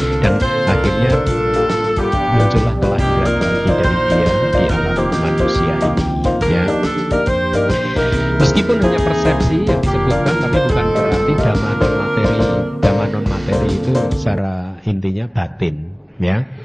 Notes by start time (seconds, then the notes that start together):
Already playing: A#2 D3 A#3 C4 D4 F4 A4
0.00 C2 A4
0.11 snare
0.24 D2 A#3 D4 A4 A#4 C5, kick, closed hi-hat
0.40 A#1 F4 A4 C5, kick, closed hi-hat
0.67 C2 A#3 D4 A4 A#4 D5, closed hi-hat
0.84 G#1 C5, kick, snare, closed hi-hat
1.10 A1 A#3 D4 F4 A4 C5, kick, snare, closed hi-hat
1.26 A#1 A#2 G3 F4, kick, closed hi-hat
1.54 G3 A#3 F4 A4, closed hi-hat
1.70 A1, snare, closed hi-hat
1.83 snare
1.96 G3 A#3 B3 D4 F4 G4 A4, kick, closed hi-hat
2.12 G1 G2 F3 B3 G4 D5, kick, closed hi-hat
2.39 A1 G3 D4 F4 B4, closed hi-hat
2.56 B1, kick, snare, closed hi-hat
2.82 B1 G3 D4 F4 B4, kick, snare, closed hi-hat
2.97 C2 C3 F3 A#3 D#4 F4 G4, kick, closed hi-hat
3.24 A#3 D#4 F4 A#4 D5, closed hi-hat
3.41 G1 A#4, snare, closed hi-hat
3.53 snare
3.67 A#3 D#4 F4 C5 D5, kick, closed hi-hat
3.83 A#1 D#4 F4 C5, kick, closed hi-hat
4.10 A1 A#3 D#4 F4 D5, closed hi-hat
4.26 G1, kick, snare, closed hi-hat
4.53 C2 A#3 D#4 F4 D5, kick, closed hi-hat
4.69 F1 C4 D#4 F4 A#4, kick, closed hi-hat
4.96 A#3 D#4 F4 G4 C5, closed hi-hat
5.12 A1, snare, closed hi-hat
5.24 snare
5.38 A#3 D#4 F4 C5, kick, closed hi-hat
5.54 A#1, kick, closed hi-hat
5.81 C2 A#3 D#4 F4 D#5 A#5, closed hi-hat
5.97 C#2 G5, kick, snare, closed hi-hat
6.24 D2 A#3 D#4 F4 C5 F5, kick, snare, closed hi-hat
6.41 D#2 D#3 D4 G4 A#4, kick, closed hi-hat
6.68 A#3 D#4 G4 D5, closed hi-hat
6.83 D2 A4, snare, closed hi-hat
6.97 snare
7.11 A#3 D#4 G4 A#4 D5, kick, closed hi-hat
7.26 F2 G4 C5, kick, closed hi-hat
7.53 G2 A#3 D#4 G4 A#4 D5, closed hi-hat
7.69 A#1 C5, kick, snare, closed hi-hat
7.96 B1 A#3 D#4 E4 G4 A#4, kick, snare, closed hi-hat
8.11 C2 C3 E3 A#3 C4 G#4, kick, closed hi-hat
8.40 A#3 E4 G#4 C5, closed hi-hat
8.54 E2, snare, closed hi-hat
8.68 snare
8.82 A#3 D#4 E4 G#4 C5, kick, closed hi-hat
8.98 D#2, kick, closed hi-hat
9.23 C2 A#3 E4 G#4 C5, closed hi-hat
9.41 D#1, kick, snare, closed hi-hat
9.67 E1 A#3 E4 G#4 C5, kick, snare, closed hi-hat
9.83 F1 D3 F3 A#3 D4 F4 G4, kick, closed hi-hat
10.10 A#3 D4 F4 A#4 D5, closed hi-hat
10.25 G1 A#4, snare, closed hi-hat
10.40 snare
10.53 A#3 D4 F4 C5, kick, closed hi-hat
10.68 F1 D#3 G3 A3 C4 D#4 F4 A4, kick, closed hi-hat
10.94 G1 A3 F4 G4 D#5, closed hi-hat
11.12 G#1, kick, snare, closed hi-hat
11.38 A1 A3 D4 F4 G4 A#4 D#5, kick, snare, closed hi-hat
11.54 A#1 D3 A#3 C4 A#4, kick, snare, crash
11.81 A#1 A#3 D4 A4 C5, kick, snare
12.24 A#1 A#3 D4 A4 C5, kick, snare
12.39 A#1 A#3 D4 A4 C5, kick, snare
12.82 A#1 A#3 D4 A4 C5, kick, snare, crash
13.25 A#1 A#2 D3 A#3 C4 D4 A4, kick, crash
13.52 C2 A#3 D4 A4 C5, closed hi-hat
13.69 F2, kick, snare, closed hi-hat
13.82 snare
13.95 A#3 D4 A4 C5, closed hi-hat
14.11 D2, kick, closed hi-hat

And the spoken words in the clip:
Dan akhirnya muncullah kelahiran lagi dari dia di alam manusia ini ya. Meskipun hanya persepsi yang disebutkan tapi bukan berarti dhamma non materi. Dhamma non materi itu secara intinya batin ya.